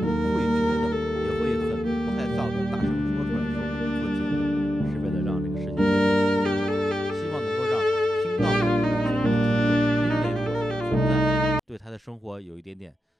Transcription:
0.02 2.77 D#2 medium
0.02 0.94 A#4 medium
0.24 0.60 G3 soft
0.46 0.83 A#3 soft
0.69 1.06 G4 soft
0.92 1.29 A#3 soft
0.92 1.85 A4 medium
1.16 1.53 G4 soft
1.38 1.76 A#3 soft
1.61 1.99 G4 soft
1.85 2.23 A#3 soft
1.85 2.86 G4 medium
2.07 2.47 G3 soft
2.31 2.71 A#2 soft
2.55 2.81 G3 soft
2.81 4.77 D2 soft
2.81 5.32 D4 medium
3.05 3.46 G3 soft
3.29 3.71 A#3 soft
3.55 3.96 D4 soft
3.80 4.21 A#3 soft
4.06 4.46 G3 soft
4.31 4.71 D3 soft
4.55 4.81 G3 soft
4.80 5.75 D2 soft
5.04 5.45 F#3 soft
5.29 5.68 A3 soft
5.54 5.76 D4 soft
5.77 8.36 G2 medium
5.77 8.36 G3 soft
5.77 8.36 A#3 soft
5.77 8.36 D4 soft
5.77 6.47 A#4 medium
6.45 6.69 G4 medium
6.68 6.92 A4 medium
6.91 7.11 G4 medium
7.09 8.39 A4 medium
8.38 9.21 A#1 medium
8.38 9.21 G3 soft
8.38 9.21 A#3 soft
8.38 9.21 D4 soft
8.38 8.64 G4 loud
8.62 8.85 F4 medium
8.84 9.07 D#4 medium
9.05 9.27 C4 medium
9.24 10.88 A#1 medium
9.24 10.88 G3 soft
9.24 10.88 A#3 medium
9.24 10.88 D4 medium
9.24 10.11 D4 medium
10.09 10.25 D#4 medium
10.24 10.37 F4 medium
10.36 10.47 G4 medium
10.46 10.56 A4 medium
10.54 10.62 A#4 medium
10.61 10.72 A4 medium
10.70 10.82 G4 medium
10.80 10.95 F4 medium
10.91 11.60 C2 medium
10.91 11.60 A3 soft
10.91 11.60 D#4 soft
10.91 11.60 D#4 loud

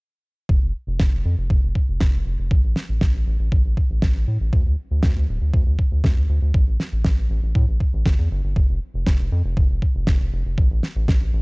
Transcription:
0.49 0.60 F1 loud
0.49 kick loud
0.62 0.73 F1 medium
0.87 0.98 F1 medium
1.00 1.10 F1 loud
1.00 kick loud
1.00 snare loud
1.13 1.23 F1 medium
1.25 1.36 F2 medium
1.38 1.48 F1 medium
1.50 1.61 F1 loud
1.50 kick loud
1.63 1.73 F1 medium
1.75 kick medium
1.88 1.99 F1 medium
2.00 2.11 F1 loud
2.00 kick loud
2.00 snare loud
2.13 2.24 F1 medium
2.26 2.36 F1 medium
2.38 2.49 F1 medium
2.51 2.62 A1 loud
2.51 kick loud
2.64 2.74 A1 medium
2.76 snare medium
2.89 2.99 A1 medium
3.01 3.12 A1 loud
3.01 kick loud
3.01 snare loud
3.14 3.25 A1 medium
3.27 3.37 A1 medium
3.39 3.50 A1 medium
3.52 3.62 A1 loud
3.52 kick loud
3.65 3.75 A1 medium
3.77 kick medium
3.90 4.00 A1 medium
4.02 4.13 A1 loud
4.02 kick loud
4.02 snare loud
4.15 4.26 A1 medium
4.28 4.38 A2 medium
4.40 4.51 A1 medium
4.53 4.63 D2 loud
4.53 kick loud
4.66 4.76 D2 medium
4.91 5.01 D2 medium
5.03 5.14 D2 loud
5.03 kick loud
5.03 snare loud
5.16 5.26 D2 medium
5.29 5.39 D1 medium
5.41 5.52 D2 medium
5.54 5.64 D2 loud
5.54 kick loud
5.66 5.77 D2 medium
5.79 kick medium
5.92 6.02 D2 medium
6.04 6.15 D2 loud
6.04 kick loud
6.04 snare loud
6.17 6.27 D2 medium
6.29 6.40 D2 medium
6.42 6.52 D2 medium
6.54 6.65 A1 loud
6.54 kick loud
6.67 6.78 A1 medium
6.80 snare medium
6.92 7.03 A1 medium
7.05 7.15 A1 loud
7.05 kick loud
7.05 snare loud
7.18 7.28 A1 medium
7.30 7.41 A1 medium
7.43 7.53 A1 medium
7.55 7.66 A2 loud
7.55 kick loud
7.68 7.78 A1 medium
7.80 kick medium
7.93 8.04 A1 medium
8.06 8.16 G1 loud
8.06 kick loud
8.06 snare loud
8.19 8.29 E2 medium
8.31 8.42 G1 medium
8.44 8.54 G1 medium
8.56 8.67 F1 loud
8.56 kick loud
8.69 8.79 F1 medium
8.94 9.05 F1 medium
9.07 9.17 F1 loud
9.07 kick loud
9.07 snare loud
9.19 9.30 F1 medium
9.32 9.42 F2 medium
9.44 9.55 F1 medium
9.57 9.67 F1 loud
9.57 kick loud
9.70 9.80 F1 medium
9.82 kick medium
9.95 10.05 F1 medium
10.07 10.18 F1 loud
10.07 kick loud
10.07 snare loud
10.20 10.31 F1 medium
10.33 10.43 F1 medium
10.45 10.56 F1 medium
10.58 10.68 A1 medium
10.58 kick loud
10.70 10.81 A1 medium
10.83 snare medium
10.96 11.06 A1 medium
11.08 11.19 A1 loud
11.08 kick loud
11.08 snare loud
11.21 11.31 A1 medium
11.33 11.41 A1 medium

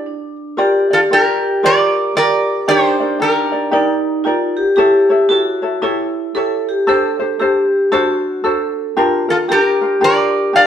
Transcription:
0.00 0.58 D4 soft
0.00 0.36 G4 medium
0.00 0.57 G4 soft
0.00 0.36 B4 medium
0.00 0.58 D5 medium
0.06 0.55 D4 medium
0.57 0.91 F4 medium
0.57 0.91 G4 medium
0.57 2.64 G4 loud
0.57 0.90 A#4 medium
0.57 0.89 D5 medium
0.91 1.10 F4 soft
0.91 0.99 F4 medium
0.91 1.10 G4 soft
0.91 0.98 A4 medium
0.91 1.11 D5 soft
1.10 1.62 F4 medium
1.10 1.64 G4 medium
1.10 1.61 G4 medium
1.10 1.63 A#4 medium
1.10 1.66 A#4 medium
1.10 1.64 D5 medium
1.63 2.15 F4 medium
1.63 2.16 G4 medium
1.63 2.15 A#4 medium
1.63 2.14 A#4 medium
1.63 2.17 D5 medium
1.63 2.15 D5 loud
2.15 2.68 F4 medium
2.15 2.67 G4 medium
2.15 2.68 A#4 medium
2.15 2.66 A#4 medium
2.15 2.68 D5 loud
2.15 2.69 D5 medium
2.68 3.76 D4 medium
2.68 3.01 D#4 medium
2.68 3.00 G4 medium
2.68 3.18 G4 medium
2.68 3.00 A#4 medium
2.68 3.21 C5 loud
2.68 2.99 D5 medium
3.00 3.19 D#4 soft
3.00 3.20 A#4 soft
3.00 3.20 D5 medium
3.19 3.53 D#4 medium
3.19 3.53 G4 medium
3.19 4.55 G4 medium
3.19 3.52 A#4 medium
3.19 4.55 A#4 medium
3.19 3.51 D5 medium
3.52 3.71 D#4 soft
3.52 3.71 A#4 soft
3.52 3.72 D5 soft
3.71 4.24 D#4 medium
3.71 4.27 D#4 medium
3.71 4.24 G4 medium
3.71 4.25 A#4 medium
3.71 4.25 D5 medium
4.24 4.76 D#4 medium
4.24 4.58 F4 medium
4.24 4.77 G4 medium
4.24 4.77 A#4 medium
4.24 4.77 D5 medium
4.57 4.75 G4 medium
4.76 5.10 E4 medium
4.76 5.31 G4 loud
4.76 5.10 G4 medium
4.76 5.09 A4 loud
4.76 5.08 C#5 loud
5.09 5.28 E4 soft
5.09 5.29 A4 medium
5.09 5.30 C#5 medium
5.29 5.63 E4 medium
5.29 5.78 F#4 loud
5.29 5.62 G4 medium
5.29 5.62 A4 medium
5.29 5.61 C#5 medium
5.62 5.81 E4 soft
5.62 5.81 A4 medium
5.62 5.82 C#5 medium
5.82 6.34 E4 loud
5.82 6.31 E4 medium
5.82 6.34 G4 medium
5.82 6.36 A4 medium
5.82 6.35 C#5 loud
6.35 6.88 E4 medium
6.35 6.87 G4 medium
6.35 6.69 A4 loud
6.35 6.87 A4 medium
6.35 6.87 C#5 medium
6.69 6.89 G4 medium
6.87 7.20 D4 medium
6.87 7.19 G4 loud
6.87 7.20 A4 medium
6.87 7.37 A4 loud
6.87 7.18 C5 loud
7.20 7.39 D4 soft
7.20 7.40 G4 medium
7.20 7.40 C5 medium
7.40 7.91 D4 medium
7.40 7.88 G4 loud
7.40 7.92 G4 medium
7.40 7.90 A4 medium
7.40 7.92 C5 medium
7.92 8.44 D4 medium
7.92 8.46 F#4 loud
7.92 8.44 F#4 loud
7.92 8.43 A4 medium
7.92 8.45 C5 loud
8.44 8.97 D4 medium
8.44 8.97 F#4 medium
8.44 8.96 A4 medium
8.44 8.93 A4 medium
8.44 8.98 C5 medium
8.97 9.29 D4 loud
8.97 9.46 F4 loud
8.97 9.29 F4 medium
8.97 9.29 G4 medium
8.97 9.27 A#4 loud
9.29 9.48 D4 soft
9.29 9.49 F4 soft
9.29 9.37 F4 medium
9.29 9.36 A4 medium
9.29 9.49 A#4 medium
9.48 9.82 D4 medium
9.48 9.81 F4 medium
9.48 9.81 G4 medium
9.48 10.66 G4 medium
9.48 9.80 A#4 medium
9.48 9.99 A#4 medium
9.53 10.00 G4 medium
9.81 10.00 D4 soft
9.81 10.01 F4 soft
9.81 10.01 A#4 medium
10.01 10.53 D4 medium
10.01 10.53 F4 medium
10.01 10.53 G4 medium
10.01 10.54 A#4 medium
10.01 10.52 A#4 medium
10.01 10.55 D5 loud
10.53 10.66 D4 medium
10.53 10.66 F4 medium
10.53 10.66 G4 medium
10.53 10.66 A#4 medium
10.53 10.66 D5 medium
10.53 10.66 F5 medium

